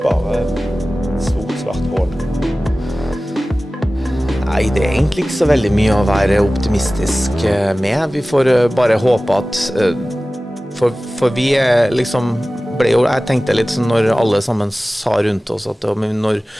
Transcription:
Already playing: ambient pad G3, synth keys B4 D5
0.01 cross-stick
0.10 detuned saw bass E1, ambient pad D3 B3 E4, synth keys G4, kick
0.31 synth keys B4, cross-stick, shaker
0.44 synth keys D5, shaker
0.57 snare
0.80 detuned saw bass E1, shaker
1.03 shaker
1.26 detuned saw bass D1, kick, shaker
1.41 shaker
1.49 snare
1.73 detuned saw bass E1, shaker
1.97 detuned saw bass E1, kick
2.20 cross-stick, shaker
2.34 shaker
2.42 synth keys E4, snare
2.66 detuned saw bass E1, kick, cross-stick, shaker
2.89 shaker
3.13 cross-stick, shaker
3.27 shaker
3.36 synth keys D4, snare
3.50 kick
3.59 shaker
3.74 cross-stick
3.82 detuned saw bass C2, ambient pad E3 G3 C4 G4, kick
4.05 cross-stick, shaker
4.20 shaker
4.29 snare
4.52 detuned saw bass C2, shaker
4.75 shaker
4.98 detuned saw bass G1, kick, shaker
5.13 shaker
5.22 snare
5.45 detuned saw bass C2, shaker
5.68 detuned saw bass C2, ambient pad A4
5.92 cross-stick, shaker
6.07 shaker
6.15 snare
6.39 detuned saw bass C2, cross-stick, shaker
6.62 shaker
6.85 detuned saw bass G1, cross-stick, shaker
7.00 shaker
7.08 detuned saw bass C2, snare
7.31 detuned saw bass E2, shaker
7.46 cross-stick
7.54 ambient pad D3 G3 B3 E4, synth keys F#4
7.78 shaker
7.92 shaker
8.24 shaker
8.48 shaker
8.71 shaker
8.86 shaker
9.17 shaker
9.40 synth keys B4
9.64 shaker
9.79 shaker
10.10 shaker
10.34 shaker
10.56 shaker
10.71 shaker
11.03 shaker
11.26 ambient pad B3 F#5, synth keys D5
11.50 shaker
11.64 shaker
11.97 shaker
12.19 shaker
12.43 shaker
12.57 shaker
12.66 synth keys A4
12.89 shaker
13.36 shaker
13.51 shaker
13.83 shaker
14.06 synth keys G4, shaker
14.30 shaker

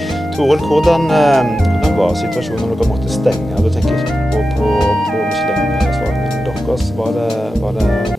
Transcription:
Already playing: nylon-string guitar F2 D#3 G#3 C4, flute D#5
0.09 upright bass F2, flute F5, cross-stick, closed hi-hat
0.34 flute G5, closed hi-hat
0.59 nylon-string guitar D#3 G#3 C4, flute A#5, kick, closed hi-hat
0.83 upright bass C2, nylon-string guitar C3, kick, cross-stick, closed hi-hat
1.08 nylon-string guitar D#3 G#3 C4, flute G#5, closed hi-hat
1.33 closed hi-hat
1.58 upright bass F2, nylon-string guitar D#3 G#3 C4, flute F5, kick, closed hi-hat
1.83 nylon-string guitar F2 D#3 G#3 C4, upright bass F2, kick, cross-stick, closed hi-hat
2.09 upright bass F2, flute F5, closed hi-hat
2.33 closed hi-hat
2.57 nylon-string guitar D#3 G#3 C4, kick, cross-stick, closed hi-hat
2.83 upright bass C2, nylon-string guitar C3, kick, closed hi-hat
3.07 nylon-string guitar D#3 G#3 C4, closed hi-hat
3.32 cross-stick, closed hi-hat
3.57 upright bass F2, kick, closed hi-hat
3.82 upright bass C2, nylon-string guitar C3 D#3 A#3 D4, flute C5 D#5, kick, closed hi-hat
4.06 upright bass C2, flute D5 F5, cross-stick, closed hi-hat
4.32 flute D#5, closed hi-hat
4.36 flute G5
4.55 nylon-string guitar D#3 A#3 D4, flute G5 A#5, kick, closed hi-hat
4.81 nylon-string guitar G2, upright bass G2, kick, cross-stick, closed hi-hat
5.06 nylon-string guitar D#3 A#3, flute D#5 G5, closed hi-hat
5.31 closed hi-hat
5.56 upright bass C2, nylon-string guitar D#3 A#3 D4, kick, closed hi-hat
5.80 upright bass C2, nylon-string guitar C3 D#3 A#3, flute D5, kick, cross-stick, closed hi-hat
5.86 flute F5
6.06 upright bass C2, flute D#5, closed hi-hat
6.11 flute G5
6.31 closed hi-hat
6.55 nylon-string guitar D#3 A#3 D4, kick, cross-stick, closed hi-hat
6.79 nylon-string guitar G2, upright bass G2, kick, closed hi-hat
7.04 nylon-string guitar D#3 A#3 D4, closed hi-hat
7.30 cross-stick, closed hi-hat
7.55 upright bass C2, kick, closed hi-hat
7.80 upright bass A#1, nylon-string guitar A#2 G3 D4 F4, flute A#4, kick, closed hi-hat
7.85 flute D5
8.05 upright bass A#1, flute D5, cross-stick, closed hi-hat
8.09 flute F5

